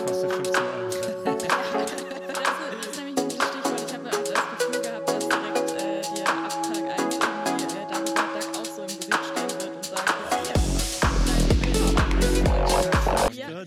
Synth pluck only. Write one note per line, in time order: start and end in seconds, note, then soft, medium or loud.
4.12 4.29 G#4 medium
4.60 4.68 B4 medium
4.73 4.80 B4 medium
5.55 6.22 B4 medium
11.74 11.91 A4 medium
12.22 12.30 B4 medium
12.35 12.42 B4 medium
12.70 12.86 C#5 medium